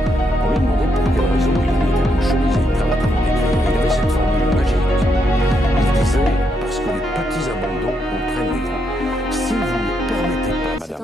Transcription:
Already playing: analog synth bass D#1, string quartet A#2 D#3 F#3 D#4 F#4, upright piano D#4 A#4 D#5 F#5
0.06 upright piano D#4, kick
0.19 upright piano F#5
0.31 upright piano D#4
0.43 upright piano A#4
0.56 analog synth bass F1, string quartet C3 F3 G#3 D#4 F4, upright piano C4, kick
0.69 upright piano F4
0.81 upright piano C4
0.93 upright piano G#4
1.06 upright piano C4, kick
1.19 upright piano C5
1.31 upright piano C4
1.44 upright piano F4
1.55 upright piano C4, kick
1.68 upright piano F4, low woodblock
1.81 upright piano C4, low woodblock
1.93 upright piano G#4
2.05 upright piano C4, kick
2.18 upright piano C5
2.30 upright piano C4, low woodblock
2.43 upright piano F4
2.54 analog synth bass D#1, string quartet A#2 D#3 F#3 F#4, upright piano D#4, kick
2.67 upright piano A#4
2.79 upright piano D#4
2.91 upright piano D#5
3.04 upright piano D#4, kick
3.16 upright piano F#5
3.28 upright piano D#4
3.41 upright piano A#4
3.53 upright piano D#4, kick
3.65 upright piano A#4, low woodblock
3.77 upright piano D#4
3.90 upright piano D#5
4.02 upright piano D#4, kick
4.15 upright piano F#5
4.27 upright piano D#4
4.40 upright piano A#4
4.51 analog synth bass F#1, string quartet A#2 C#3 C#4 F#4, upright piano C#4, kick
4.65 upright piano A#4
4.77 upright piano C#4
4.89 upright piano C#5
5.02 upright piano C#4, kick
5.15 upright piano F#5
5.27 upright piano C#4
5.40 upright piano A#4
5.52 upright piano C#4, kick
5.64 upright piano A#4, low woodblock
5.76 upright piano C#4, low woodblock
5.89 upright piano C#5
6.01 upright piano C#4, kick
6.14 upright piano F#5
6.26 upright piano C#4, low woodblock
6.38 upright piano A#4
6.51 analog synth bass D#1, string quartet A#2 D#3 F#3 D#4 A#4, upright piano D#4, viola F#4
6.63 upright piano A#4
6.75 upright piano D#4
6.88 upright piano D#5
7.01 upright piano D#4, viola F4
7.13 upright piano F#5
7.26 upright piano D#4
7.38 upright piano A#4
7.50 upright piano D#4, viola F#4
7.63 upright piano A#4, low woodblock
7.75 upright piano D#4
7.88 upright piano D#5
8.00 upright piano D#4, viola D#4
8.13 upright piano F#5
8.25 upright piano D#4
8.38 upright piano A#4
8.50 analog synth bass F1, string quartet C3 F3 G#3 F4, upright piano C4, viola C4
8.63 upright piano F4
8.75 upright piano C4
8.88 upright piano G#4
9.00 upright piano C4
9.12 upright piano C5
9.25 upright piano C4, viola D#4
9.37 upright piano F4
9.49 upright piano C4, viola F4
9.61 upright piano F4, low woodblock
9.74 upright piano C4, low woodblock
9.86 upright piano G#4
9.99 upright piano C4, viola D#4
10.11 upright piano C5
10.23 upright piano C4, low woodblock
10.36 upright piano F4
10.48 analog synth bass D#1, string quartet A#2 D#3 F#3 F#4, upright piano D#4, viola D#4
10.60 upright piano A#4
10.72 upright piano D#4

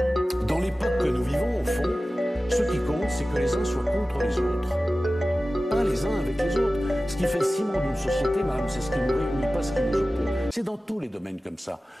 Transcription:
Already playing: analog synth pad F#3 C#4 D#4 A#4 D#5
0.00 analog synth bass C#2, synth bell C5
0.16 synth bell F#4
0.32 analog synth bass B1
0.50 analog synth pad D4, synth bell D5
0.60 analog synth pad B3
0.75 analog synth pad D5
0.83 analog synth pad A4, synth bell B4
1.00 synth bell F#4
1.34 synth bell D5
1.67 synth bell B4
1.84 synth bell F#4
2.18 synth bell D5
2.35 analog synth bass B1
2.52 synth bell B4
2.69 synth bell F#4
3.02 analog synth bass B1, synth bell D5
3.36 synth bell B4
3.53 synth bell F#4
3.87 synth bell D5
4.20 synth bell B4
4.37 synth bell F#4
4.71 analog synth bass E2, synth bell D5
4.88 synth bell F#4
5.04 synth bell A4
5.21 synth bell D5
5.38 analog synth bass F#1
5.55 synth bell F#4
5.72 analog synth bass G1, analog synth pad F3, synth bell G4
5.88 analog synth pad A#3
6.06 synth bell D5
6.39 synth bell C5
6.51 analog synth pad G4
6.56 synth bell G4
6.90 synth bell D5
7.23 synth bell C5
7.40 synth bell G4
7.74 analog synth bass G1, synth bell D5
8.08 synth bell C5
8.25 synth bell G4
8.41 analog synth bass G1
8.58 synth bell D5
8.92 synth bell C5
9.09 synth bell G4
9.43 synth bell D5
9.76 synth bell C5
9.93 synth bell G4
10.10 analog synth bass C2
10.27 synth bell D5

